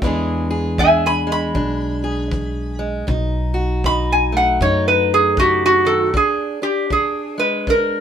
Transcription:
0.02 1.51 E2 loud
0.02 0.73 E2 medium
0.02 0.78 E3 medium
0.02 1.26 G#3 medium
0.02 0.79 D4 medium
0.02 kick medium
0.06 0.49 G#4 medium
0.51 2.03 G#4 medium
0.78 1.50 E3 medium
0.78 1.54 D4 medium
0.78 1.04 E5 medium
0.78 1.04 G#5 medium
0.78 kick medium
1.06 1.29 G#5 medium
1.06 1.30 B5 medium
1.27 2.78 G#3 medium
1.32 2.80 B5 medium
1.55 3.04 B1 medium
1.55 2.26 B2 medium
1.55 3.05 D4 medium
1.55 kick medium
2.04 3.05 G#4 medium
2.31 3.02 E3 medium
2.31 kick medium
2.79 3.05 G#3 medium
3.07 4.57 B1 loud
3.07 3.78 B2 medium
3.07 3.84 D#4 medium
3.07 kick medium
3.54 5.08 F#4 medium
3.84 4.55 D#3 medium
3.84 4.61 D#4 medium
3.84 4.10 B5 loud
3.84 kick medium
4.12 4.36 G#5 medium
4.32 6.11 A3 medium
4.37 4.61 F#5 medium
4.60 6.10 F#2 medium
4.60 5.32 F#2 medium
4.60 6.11 D#4 medium
4.60 4.86 C#5 loud
4.60 kick medium
4.88 5.12 B4 medium
5.14 5.38 G#4 medium
5.37 5.85 C#3 medium
5.37 5.64 F#4 medium
5.37 5.86 G4 medium
5.37 kick medium
5.66 6.14 F#4 loud
5.85 6.15 D#3 medium
5.85 6.13 A4 medium
6.14 6.85 E2 medium
6.14 6.61 D4 medium
6.14 6.63 G#4 medium
6.14 kick medium
6.62 6.90 D4 medium
6.62 6.90 G4 medium
6.90 7.62 E3 medium
6.90 7.67 D4 medium
6.90 7.36 G#4 medium
6.90 kick medium
7.38 8.01 G#3 medium
7.38 7.69 B4 medium
7.67 8.01 B2 medium
7.67 8.01 D4 medium
7.67 8.01 A#4 medium
7.67 kick medium

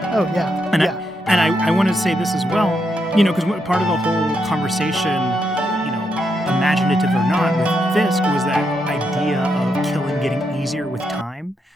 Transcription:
0.00 0.64 D3 medium
0.00 0.91 F#3 medium
0.00 1.89 F#3 medium
0.00 0.10 F#4 medium
0.00 0.95 F#5 medium
0.00 high woodblock soft
0.12 0.19 F#4 soft
0.21 0.27 F#4 medium
0.28 0.34 F#4 soft
0.35 1.59 D4 soft
0.35 0.39 F#4 soft
0.40 0.46 F#4 soft
0.47 0.55 F#4 soft
0.59 0.62 F#4 soft
0.63 0.70 F#4 soft
0.63 1.90 F#4 soft
0.63 low woodblock soft
0.73 0.79 F#4 soft
0.80 0.86 F#4 soft
1.25 3.12 A2 medium
1.25 1.89 A3 medium
1.25 1.57 A5 loud
1.25 high woodblock medium
1.30 1.58 A4 medium
1.59 1.88 A4 medium
1.59 1.92 A5 medium
1.87 2.50 F#3 medium
1.87 2.47 F#4 medium
1.87 2.53 F#5 loud
1.87 high woodblock soft
2.49 3.12 E3 medium
2.49 4.34 E3 medium
2.49 2.95 E4 medium
2.49 3.15 E5 loud
2.49 high woodblock soft
2.97 3.11 E4 medium
3.11 3.58 D3 medium
3.11 3.55 D4 medium
3.11 3.59 D5 medium
3.11 low woodblock soft
3.72 5.55 A2 medium
3.72 4.35 A3 medium
3.72 4.02 A4 medium
3.72 4.03 A5 loud
3.72 high woodblock medium
4.04 4.26 A4 medium
4.04 4.39 A5 loud
4.29 4.34 A4 medium
4.33 4.94 F#3 medium
4.33 4.77 F#4 medium
4.33 4.97 F#5 loud
4.33 high woodblock soft
4.81 4.95 A4 medium
4.94 6.45 F#3 medium
4.94 5.56 F#3 medium
4.94 5.38 F#4 medium
4.94 high woodblock soft
4.98 5.59 F#5 loud
5.42 5.56 F#4 medium
5.54 6.01 A3 medium
5.54 5.99 A4 medium
5.54 6.02 A5 loud
5.54 low woodblock medium
6.11 6.17 F#4 medium
6.16 6.47 E3 medium
6.16 6.44 E4 medium
6.16 6.47 E5 loud
6.16 high woodblock medium
6.45 7.38 F#3 loud
6.45 8.25 F#3 medium
6.45 7.33 F#4 medium
6.45 7.09 F#5 loud
6.77 high woodblock medium
7.07 7.40 A5 loud
7.34 7.67 E3 medium
7.34 9.16 E3 medium
7.34 7.62 E4 medium
7.34 high woodblock medium
7.38 7.69 E5 loud
7.65 8.55 F#3 loud
7.65 8.21 F#4 loud
7.65 8.31 F#5 loud
7.97 low woodblock soft
8.24 8.53 A4 medium
8.29 8.61 A5 loud
8.53 8.85 D3 medium
8.53 9.73 D3 medium
8.53 8.83 D4 medium
8.53 high woodblock medium
8.60 8.90 D5 medium
8.84 9.02 E3 medium
8.84 9.00 E4 medium
8.89 9.07 E5 medium
9.01 9.78 F#3 medium
9.01 9.43 F#4 medium
9.05 9.51 F#5 loud
9.17 low woodblock soft
9.45 9.74 E4 medium
9.50 9.80 E5 medium
9.75 11.21 D3 medium
9.75 10.71 D3 medium
9.75 10.66 D4 medium
9.75 high woodblock medium
9.79 10.72 D5 medium
10.09 11.21 A3 medium
10.41 11.21 D4 medium
10.41 low woodblock soft
11.00 11.21 F#3 medium
11.00 11.12 F#4 medium
11.00 11.11 F#5 medium
11.00 high woodblock medium
11.09 11.19 E5 medium
11.14 11.21 F#4 medium
11.18 11.21 F#5 medium

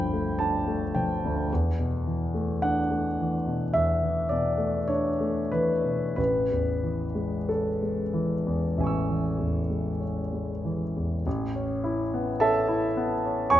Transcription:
0.00 1.46 G1 soft
0.00 1.25 D2 soft
0.00 0.29 F3 soft
0.00 0.39 G5 medium
0.00 1.52 B5 medium
0.13 0.56 A3 soft
0.39 0.84 D4 soft
0.39 0.94 A5 medium
0.68 1.11 A3 soft
0.95 1.39 F3 soft
0.95 1.50 G5 medium
1.25 1.51 D2 soft
1.52 3.70 E2 soft
1.79 2.23 B2 soft
2.07 2.52 E3 soft
2.34 2.79 A3 soft
2.62 3.07 D4 soft
2.62 3.73 F#5 medium
2.91 3.35 A3 soft
3.20 3.63 E3 soft
3.47 3.91 B2 soft
3.73 6.14 E2 soft
3.73 4.30 E5 medium
4.03 4.48 E3 soft
4.29 4.78 B2 soft
4.29 4.89 D5 medium
4.58 5.07 A3 soft
4.88 5.39 D4 soft
4.88 5.51 C#5 medium
5.21 5.71 A3 soft
5.52 6.04 E3 soft
5.52 6.15 B4 medium
5.84 6.18 B2 soft
6.16 8.74 A1 soft
6.16 7.49 B4 medium
6.51 7.04 E2 soft
6.84 7.36 E3 soft
7.15 7.68 G#3 soft
7.49 8.01 C#4 soft
7.49 10.02 A4 soft
7.82 8.33 G#3 soft
8.13 8.65 E3 soft
8.46 8.97 E2 soft
8.78 11.22 A1 soft
8.78 11.22 E5 soft
8.78 11.23 G#5 soft
8.84 11.25 C#6 soft
8.84 11.26 E6 soft
9.09 9.59 E3 soft
9.38 9.89 E2 soft
9.70 10.20 G#3 soft
10.00 10.51 C#4 soft
10.33 10.84 G#3 soft
10.65 11.14 E3 soft
10.96 11.26 E2 soft
11.27 13.48 A1 soft
11.55 12.02 C#4 soft
11.84 12.30 E4 soft
12.14 12.59 B3 soft
12.40 12.86 C#4 soft
12.40 13.47 A4 soft
12.40 13.47 E5 soft
12.40 13.51 A5 medium
12.68 13.13 E4 soft
12.97 13.41 B3 soft
13.25 13.60 C#4 soft
13.50 13.60 E2 soft
13.50 13.60 C#5 medium
13.50 13.60 G#5 soft
13.50 13.60 C#6 medium

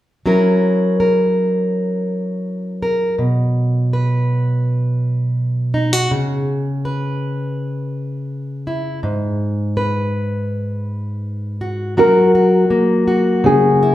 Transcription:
0.26 6.11 F#3 soft
0.26 3.15 C#4 soft
0.26 3.15 E4 soft
0.26 0.99 A#4 soft
1.00 2.81 A#4 soft
2.83 3.15 A#4 soft
3.18 6.07 B2 soft
3.93 6.14 B4 soft
5.74 5.93 D#4 soft
5.93 6.11 F#4 soft
6.11 9.04 C#3 medium
6.85 9.00 B4 soft
8.67 8.99 E4 soft
9.03 11.98 G#2 medium
9.77 11.94 B4 soft
11.61 11.94 F#4 soft
11.97 13.94 F#3 medium
11.97 12.34 F#4 soft
11.97 13.46 A#4 medium
12.35 13.07 F#4 soft
12.70 13.94 A#3 soft
13.08 13.94 F#4 soft
13.44 13.94 C#3 soft
13.44 13.94 G#4 medium
13.83 13.94 E4 soft

